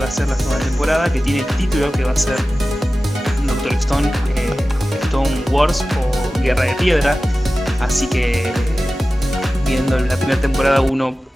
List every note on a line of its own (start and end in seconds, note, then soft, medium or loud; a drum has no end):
0.00 0.10 G#1 medium
0.00 5.43 G#3 medium
0.00 5.43 B3 medium
0.00 1.90 D#4 medium
0.00 5.43 B4 medium
0.00 impact medium
0.06 0.14 G#4 medium
0.06 0.09 G#4 medium
0.06 closed hi-hat medium
0.06 tambourine soft
0.17 0.22 G#3 medium
0.17 0.25 B4 medium
0.17 0.25 D#5 medium
0.17 0.25 D#5 loud
0.17 kick loud
0.17 closed hi-hat medium
0.17 ride medium
0.17 tambourine soft
0.28 0.36 G#4 medium
0.28 0.33 G#4 loud
0.28 closed hi-hat medium
0.28 tambourine soft
0.39 0.54 G#1 loud
0.39 0.44 D#4 medium
0.39 0.47 G#4 medium
0.39 kick medium
0.39 open hi-hat loud
0.39 ride medium
0.39 tambourine medium
0.50 0.57 G#3 medium
0.50 0.58 A#4 medium
0.50 0.58 C#5 medium
0.50 0.59 C#5 medium
0.50 closed hi-hat medium
0.50 tambourine soft
0.61 0.68 B3 loud
0.61 0.70 G#4 medium
0.61 kick loud
0.61 clap loud
0.61 closed hi-hat medium
0.61 ride medium
0.61 tambourine soft
0.72 0.75 F#3 medium
0.72 0.81 G#4 medium
0.72 closed hi-hat medium
0.84 0.99 G#1 loud
0.84 0.90 G#3 loud
0.84 0.92 G#4 medium
0.84 0.92 B4 medium
0.84 open hi-hat loud
0.84 ride medium
0.84 tambourine medium
0.95 0.97 G#4 medium
0.95 1.03 G#4 medium
0.95 closed hi-hat medium
0.95 tambourine soft
1.06 1.12 G#3 medium
1.06 1.14 G#4 medium
1.06 1.14 B4 medium
1.06 1.14 B4 loud
1.06 kick loud
1.06 closed hi-hat medium
1.06 ride medium
1.06 tambourine soft
1.17 1.21 G#4 loud
1.17 1.25 G#4 medium
1.17 closed hi-hat medium
1.17 tambourine soft
1.28 1.43 G#2 medium
1.28 1.32 G#3 medium
1.28 1.36 G#4 medium
1.28 open hi-hat loud
1.28 ride medium
1.28 tambourine medium
1.39 1.43 C#4 medium
1.39 1.47 B4 medium
1.39 1.47 D#5 loud
1.39 1.47 D#5 medium
1.39 closed hi-hat medium
1.39 tambourine soft
1.50 1.57 B3 loud
1.50 1.58 G#4 medium
1.50 kick loud
1.50 clap loud
1.50 closed hi-hat medium
1.50 ride medium
1.50 tambourine soft
1.61 1.64 F#3 medium
1.61 1.69 G#4 medium
1.61 closed hi-hat medium
1.61 tambourine soft
1.72 1.87 G#1 medium
1.72 1.79 G#3 loud
1.72 1.80 A#4 medium
1.72 1.80 C#5 medium
1.72 open hi-hat loud
1.72 ride medium
1.72 tambourine medium
1.83 1.86 G#4 loud
1.83 1.91 G#4 medium
1.83 closed hi-hat medium
1.83 tambourine soft
1.94 1.98 G#3 loud
1.94 5.43 C#4 medium
1.94 2.02 D#5 medium
1.94 2.02 F#5 loud
1.94 kick loud
1.94 closed hi-hat medium
1.94 ride medium
1.94 tambourine soft
2.05 2.08 G#4 medium
2.05 2.13 G#4 medium
2.05 closed hi-hat medium
2.05 tambourine soft
2.16 2.31 G#1 loud
2.16 2.21 D#4 medium
2.16 2.24 G#4 medium
2.16 open hi-hat loud
2.16 ride medium
2.16 tambourine medium
2.27 2.32 G#3 loud
2.27 2.35 B4 medium
2.27 2.35 D#5 loud
2.27 2.35 D#5 medium
2.27 closed hi-hat medium
2.27 tambourine soft
2.38 2.43 G#3 medium
2.38 2.46 G#4 medium
2.38 kick loud
2.38 clap loud
2.38 closed hi-hat medium
2.38 ride medium
2.38 tambourine soft
2.49 2.52 G#2 medium
2.49 2.57 G#4 medium
2.49 closed hi-hat medium
2.49 mid tom medium
2.60 2.75 G#1 loud
2.60 2.67 G#3 loud
2.60 2.68 B4 medium
2.60 2.68 D#5 medium
2.60 open hi-hat loud
2.60 ride medium
2.60 tambourine medium
2.71 2.76 G#3 medium
2.71 2.79 G#4 medium
2.71 closed hi-hat medium
2.71 tambourine soft
2.82 2.87 B3 loud
2.82 2.90 B4 medium
2.82 2.90 D#5 medium
2.82 kick loud
2.82 closed hi-hat medium
2.82 ride medium
2.82 tambourine soft
2.93 2.98 G#3 medium
2.93 3.01 G#4 medium
2.93 closed hi-hat medium
2.93 tambourine soft
3.04 3.19 G#2 medium
3.04 3.09 D#4 medium
3.04 3.12 G#4 medium
3.04 open hi-hat loud
3.04 ride medium
3.04 tambourine medium
3.15 3.22 G#4 medium
3.15 3.23 D#5 medium
3.15 3.23 F#5 loud
3.15 3.23 F#5 medium
3.15 closed hi-hat medium
3.15 tambourine soft
3.26 3.29 G#3 medium
3.26 3.34 G#4 medium
3.26 kick loud
3.26 clap loud
3.26 closed hi-hat medium
3.26 ride medium
3.26 tambourine soft
3.37 3.42 G#4 medium
3.37 3.45 G#4 medium
3.37 closed hi-hat medium
3.37 tambourine soft
3.48 3.63 G#1 medium
3.48 3.55 G#3 loud
3.48 3.56 G#4 medium
3.48 3.56 E5 medium
3.48 open hi-hat loud
3.48 ride medium
3.48 tambourine medium
3.59 3.62 G#4 medium
3.59 3.67 G#4 medium
3.59 closed hi-hat medium
3.59 tambourine soft
3.70 3.75 G#3 medium
3.70 3.78 B4 medium
3.70 3.78 G#5 loud
3.70 kick loud
3.70 closed hi-hat medium
3.70 ride medium
3.70 tambourine soft
3.81 3.89 G#4 medium
3.81 3.86 G#4 loud
3.81 closed hi-hat medium
3.81 tambourine soft
3.92 4.07 G#1 loud
3.92 3.97 D#4 medium
3.92 4.00 G#4 medium
3.92 kick medium
3.92 open hi-hat loud
3.92 ride medium
3.92 tambourine medium
4.03 4.10 G#3 medium
4.03 4.11 D#5 medium
4.03 4.11 F#5 medium
4.03 closed hi-hat medium
4.03 tambourine soft
4.14 4.21 B3 loud
4.14 4.22 G#4 medium
4.14 kick loud
4.14 clap loud
4.14 closed hi-hat medium
4.14 ride medium
4.14 tambourine soft
4.25 4.28 F#3 medium
4.25 4.33 G#4 medium
4.25 closed hi-hat medium
4.37 4.52 G#1 loud
4.37 4.43 G#3 loud
4.37 4.45 G#4 medium
4.37 4.45 E5 medium
4.37 open hi-hat loud
4.37 ride medium
4.37 tambourine medium
4.48 4.56 G#4 medium
4.48 4.50 G#4 medium
4.48 4.56 G#4 medium
4.48 closed hi-hat medium
4.48 mid tom medium
4.48 tambourine soft
4.58 4.65 G#3 medium
4.58 4.67 A#4 medium
4.58 4.67 C#5 medium
4.58 4.67 C#5 loud
4.58 kick loud
4.58 closed hi-hat medium
4.58 ride medium
4.58 tambourine soft
4.70 4.74 G#4 loud
4.70 4.78 G#4 medium
4.70 open hi-hat medium
4.70 tambourine soft
4.81 4.96 G#2 medium
4.81 4.89 G#4 medium
4.81 4.83 G#4 loud
4.81 4.89 G#4 medium
4.81 open hi-hat loud
4.81 ride medium
4.81 tambourine medium
4.92 4.94 D#4 medium
4.92 5.00 A#4 medium
4.92 5.00 C#5 medium
4.92 closed hi-hat medium
4.92 tambourine soft
5.03 5.07 D#4 loud
5.03 5.11 G#4 medium
5.03 kick loud
5.03 clap loud
5.03 closed hi-hat medium
5.03 ride medium
5.03 tambourine soft
5.14 5.21 D#3 medium
5.14 5.22 G#4 medium
5.14 closed hi-hat medium
5.14 tambourine soft
5.25 5.40 G#1 loud
5.25 5.29 D#4 loud
5.25 5.33 A#4 medium
5.25 5.33 C#5 medium
5.25 open hi-hat loud
5.25 ride medium
5.25 tambourine medium
5.36 5.39 G#3 medium
5.36 5.44 G#4 medium
5.36 closed hi-hat medium
5.36 tambourine soft
5.47 5.51 F#3 loud
5.47 10.89 A#3 medium
5.47 10.89 C#4 medium
5.47 10.89 F#4 medium
5.47 10.89 C#5 medium
5.47 5.55 F#5 medium
5.47 5.55 A#5 loud
5.47 kick loud
5.47 closed hi-hat medium
5.47 ride medium
5.47 tambourine soft
5.58 5.61 F#4 medium
5.58 5.66 C#5 medium
5.58 closed hi-hat medium
5.58 tambourine soft
5.69 5.84 F#1 loud
5.69 5.73 C#4 medium
5.69 5.77 C#5 medium
5.69 open hi-hat loud
5.69 ride medium
5.69 tambourine medium
5.80 5.85 F#3 loud
5.80 5.88 E5 medium
5.80 5.88 G#5 medium
5.80 closed hi-hat medium
5.80 tambourine soft
5.91 5.96 F#3 medium
5.91 5.99 C#5 medium
5.91 kick loud
5.91 clap loud
5.91 closed hi-hat medium
5.91 ride medium
5.91 tambourine soft
6.02 6.07 F#3 medium
6.02 6.10 C#5 medium
6.02 closed hi-hat medium
6.02 mid tom medium
6.13 6.28 F#1 loud
6.13 6.20 F#3 loud
6.13 6.21 A#4 medium
6.13 6.21 F#5 medium
6.13 open hi-hat loud
6.13 ride medium
6.13 tambourine medium
6.24 6.29 F#3 medium
6.24 6.32 C#5 medium
6.24 closed hi-hat medium
6.24 tambourine soft
6.35 6.40 A#3 loud
6.35 6.43 A#4 medium
6.35 6.43 F#5 medium
6.35 6.43 F#5 loud
6.35 kick loud
6.35 closed hi-hat medium
6.35 ride medium
6.35 tambourine soft
6.46 6.51 F#3 medium
6.46 6.54 C#5 medium
6.46 closed hi-hat medium
6.46 tambourine soft
6.57 6.72 F#2 medium
6.57 6.62 C#4 medium
6.57 6.65 C#5 medium
6.57 open hi-hat loud
6.57 ride medium
6.57 tambourine medium
6.68 6.75 F#4 medium
6.68 6.76 F#5 medium
6.68 6.76 A#5 loud
6.68 6.76 A#5 medium
6.68 closed hi-hat medium
6.68 tambourine soft
6.79 6.82 F#3 medium
6.79 6.87 C#5 medium
6.79 kick loud
6.79 clap loud
6.79 closed hi-hat medium
6.79 ride medium
6.79 tambourine soft
6.90 6.95 F#4 medium
6.90 6.98 C#5 medium
6.90 closed hi-hat medium
6.90 tambourine soft
7.01 7.16 F#1 medium
7.01 7.08 F#3 loud
7.01 7.09 E5 medium
7.01 7.09 G#5 medium
7.01 open hi-hat loud
7.01 ride medium
7.01 tambourine medium
7.12 7.15 F#4 medium
7.12 7.20 C#5 medium
7.12 closed hi-hat medium
7.12 tambourine soft
7.23 7.28 F#3 medium
7.23 7.31 A#4 medium
7.23 7.31 F#5 loud
7.23 kick loud
7.23 closed hi-hat medium
7.23 ride medium
7.23 tambourine soft
7.34 7.42 F#4 medium
7.34 7.39 F#4 loud
7.34 closed hi-hat medium
7.34 tambourine soft
7.45 7.60 F#1 loud
7.45 7.50 C#4 medium
7.45 7.53 F#4 medium
7.45 kick medium
7.45 open hi-hat loud
7.45 ride medium
7.45 tambourine medium
7.56 7.63 F#3 medium
7.56 7.64 C#5 medium
7.56 7.64 E5 medium
7.56 7.64 E5 loud
7.56 closed hi-hat medium
7.56 tambourine soft
7.67 7.74 A#3 loud
7.67 7.75 F#4 medium
7.67 kick loud
7.67 clap loud
7.67 closed hi-hat medium
7.67 ride medium
7.67 tambourine soft
7.78 7.81 E3 medium
7.78 7.86 F#4 medium
7.78 closed hi-hat medium
7.89 8.04 F#1 loud
7.89 7.96 F#3 loud
7.89 7.97 F#4 medium
7.89 7.97 D#5 medium
7.89 open hi-hat loud
7.89 ride medium
7.89 tambourine medium
8.00 8.03 F#4 medium
8.00 8.08 F#4 medium
8.00 8.09 F#4 medium
8.00 closed hi-hat medium
8.00 tambourine soft
8.11 8.18 F#3 medium
8.11 8.20 F#4 medium
8.11 8.19 D#5 loud
8.11 8.20 D#5 medium
8.11 kick loud
8.11 closed hi-hat medium
8.11 ride medium
8.11 tambourine soft
8.22 8.31 F#4 medium
8.22 8.27 F#4 loud
8.22 8.31 F#4 medium
8.22 closed hi-hat medium
8.22 tambourine soft
8.34 8.49 F#2 medium
8.34 8.38 F#3 medium
8.34 8.42 F#4 medium
8.34 open hi-hat loud
8.34 ride medium
8.34 tambourine medium
8.45 8.49 A#3 medium
8.45 8.53 A#4 medium
8.45 8.53 F#5 loud
8.45 8.53 F#5 medium
8.45 closed hi-hat medium
8.45 tambourine soft
8.56 8.62 A#3 loud
8.56 8.64 F#4 medium
8.56 kick loud
8.56 clap loud
8.56 closed hi-hat medium
8.56 ride medium
8.56 tambourine soft
8.67 8.69 E3 medium
8.67 8.75 F#4 medium
8.67 closed hi-hat medium
8.67 tambourine soft
8.78 8.93 F#1 medium
8.78 8.85 F#3 loud
8.78 8.86 C#5 medium
8.78 8.86 E5 medium
8.78 open hi-hat loud
8.78 ride medium
8.78 tambourine medium
8.89 8.91 F#4 loud
8.89 8.97 F#4 medium
8.89 closed hi-hat medium
8.89 tambourine soft
9.00 9.04 F#3 loud
9.00 9.08 E5 medium
9.00 9.08 G#5 loud
9.00 kick loud
9.00 closed hi-hat medium
9.00 ride medium
9.00 tambourine soft
9.11 9.14 F#4 medium
9.11 9.19 C#5 medium
9.11 closed hi-hat medium
9.11 tambourine soft
9.22 9.37 F#1 loud
9.22 9.26 C#4 medium
9.22 9.30 C#5 medium
9.22 open hi-hat loud
9.22 ride medium
9.22 tambourine medium
9.33 9.37 F#3 loud
9.33 9.41 A#4 medium
9.33 9.41 F#5 medium
9.33 closed hi-hat medium
9.33 tambourine soft
9.44 9.48 F#3 medium
9.44 9.52 C#5 medium
9.44 kick loud
9.44 clap loud
9.44 closed hi-hat medium
9.44 ride medium
9.44 tambourine soft
9.55 9.59 F#3 medium
9.55 9.63 C#5 medium
9.55 closed hi-hat medium
9.55 mid tom medium
9.66 9.81 F#1 loud
9.66 9.73 F#3 loud
9.66 9.74 C#5 medium
9.66 9.74 E5 loud
9.66 9.74 E5 medium
9.66 open hi-hat loud
9.66 ride medium
9.66 tambourine medium
9.77 9.82 F#3 medium
9.77 9.85 C#5 medium
9.77 closed hi-hat medium
9.77 tambourine soft
9.88 9.93 A#3 loud
9.88 9.96 C#5 medium
9.88 9.96 E5 medium
9.88 kick loud
9.88 closed hi-hat medium
9.88 ride medium
9.88 tambourine soft
9.99 10.04 F#3 medium
9.99 10.07 C#5 medium
9.99 closed hi-hat medium
9.99 tambourine soft
10.10 10.25 F#2 medium
10.10 10.15 C#4 medium
10.10 10.18 C#5 medium
10.10 open hi-hat loud
10.10 ride medium
10.10 tambourine medium
10.21 10.28 F#4 medium
10.21 10.29 E5 medium
10.21 10.29 G#5 loud
10.21 10.29 G#5 medium
10.21 closed hi-hat medium
10.21 tambourine soft
10.32 10.35 F#3 medium
10.32 10.40 C#5 medium
10.32 kick loud
10.32 clap loud
10.32 closed hi-hat medium
10.32 ride medium
10.32 tambourine soft
10.43 10.48 F#4 medium
10.43 10.51 C#5 medium
10.43 closed hi-hat medium
10.43 tambourine soft
10.54 10.69 F#1 medium
10.54 10.61 F#3 loud
10.54 10.62 A#4 medium
10.54 10.62 F#5 medium
10.54 open hi-hat loud
10.54 ride medium
10.54 tambourine medium
10.65 10.68 F#4 medium
10.65 10.73 C#5 medium
10.65 closed hi-hat medium
10.65 tambourine soft
10.76 10.81 F#3 medium
10.76 10.84 A#4 medium
10.76 10.84 F#5 loud
10.76 kick loud
10.76 closed hi-hat medium
10.76 ride medium
10.76 tambourine soft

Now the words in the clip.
va a ser la segunda temporada, que tiene el título que va a ser Doctor Stone, eh, Stone Wars o Guerra de Piedra. Así que viendo la primera temporada uno